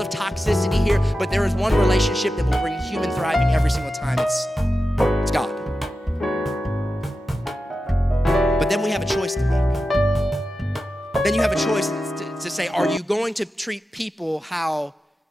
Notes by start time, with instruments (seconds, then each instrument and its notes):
Already playing: grand piano E3 E4 F#4 G4 B4 D5
0.08 cajon slap
0.31 upright bass E2
0.46 upright bass F#2, grand piano E3 E4 F#4 G4, cajon bass
0.50 grand piano A4
0.71 upright bass F#1, cajon bass, cajon slap
0.89 upright bass G1, grand piano B5 D6, cajon slap
1.14 grand piano G5 B5
1.28 upright bass F#1, grand piano E5 G5, cajon slap
1.54 grand piano C#5 E5, cajon slap
1.70 upright bass G#1, grand piano G#3 D#4 F#4 A#4 B4, cajon bass
2.11 cajon slap
2.38 upright bass B1
2.52 grand piano F#5, cajon slap
2.79 upright bass D#2
2.93 grand piano G#3 D#4 F#4 A#4 C#5
3.17 cajon bass
3.34 upright bass B1, grand piano F5, cajon slap
3.58 cajon bass
3.75 cajon bass
4.02 upright bass B1
4.17 grand piano D#5, cajon slap
4.57 upright bass F#1, cajon bass
4.98 upright bass G#1, grand piano G#3 D#4 F#4 B4 C#5, cajon bass
5.39 cajon slap
5.66 upright bass C#2
5.82 muted upright bass stroke, cajon slap
6.07 upright bass D#2
6.20 grand piano G#3 D#4 F#4 B4 C#5
6.46 cajon bass
6.65 upright bass G#1, cajon slap
7.03 cajon bass
7.29 upright bass A#1, cajon bass
7.46 grand piano F5 G#5, cajon slap
7.70 grand piano D#5 F#5
7.85 grand piano C#5 F5, cajon slap
7.89 upright bass F1
8.11 grand piano B4 D#5
8.25 upright bass E1, grand piano E3 E4 F#4 G4 C#5, cajon bass
8.34 grand piano D5
8.68 cajon slap
8.95 upright bass G1, cajon slap
9.10 grand piano G4, muted upright bass stroke, cajon slap
9.36 upright bass B1
9.49 grand piano E3 E4 G4 D5 F#5
9.75 cajon bass
9.90 upright bass G1, grand piano D5, cajon slap
10.15 cajon bass
10.32 cajon bass
10.59 upright bass G1
10.75 cajon slap
11.14 upright bass C#2, grand piano C#5, cajon bass
11.38 grand piano D#5
11.55 grand piano D#3 C#4 E4 G4 D#5
12.78 grand piano D#3 C#4 E4 G4 D#5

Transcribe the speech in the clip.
of toxicity here. But there is one relationship that will bring human thriving every single time it's, it's God. But then we have a choice to make. Then you have a choice to, to say, are you going to treat people how